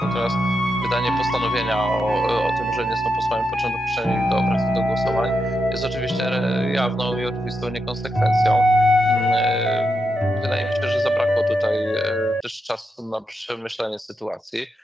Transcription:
<<
  \new Staff \with { instrumentName = "Flute" } { \time 4/4 \key b \minor \tempo 4 = 59 cis'''8. b''16 a''16 cis'''16 b''8 a''4. gis''8 | g''8 e''2 r4. | fis''4. e''8 d''4. cis''8 | }
  \new Staff \with { instrumentName = "Harp" } { \time 4/4 \key b \minor <b,, cis'>4 cis'4 <fis' cis''>2 | b,,4 <g' ais'>4 b,,4 <fis' gis'>4 | a,4 <a' b'>4 g,4 b'4 | }
>>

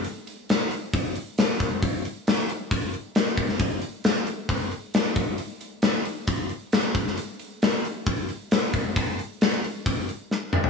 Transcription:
\new DrumStaff \with { instrumentName = "Drums" } \drummode { \time 4/4 \tempo 4 = 134 hho8 hho8 <hho sn>8 hho8 <hho bd>8 hho8 <hho sn>8 <hho bd>8 | <hho bd>8 hho8 <hho sn>8 hho8 <hho bd>8 hho8 <hho sn>8 <hho bd>16 sn16 | <hho bd>8 hho8 <hho sn>8 hho8 <hho bd>8 hho8 <hho sn>8 <hho bd>8 | hho8 hho8 <hho sn>8 hho8 <hho bd>8 hho8 <hho sn>8 <hho bd>16 sn16 |
hho8 hho8 <hho sn>8 hho8 <hho bd>8 hho8 <hho sn>8 <hho bd>8 | <hho bd>8 hho8 <hho sn>8 hho8 <hho bd>8 hho8 sn8 toml16 tomfh16 | }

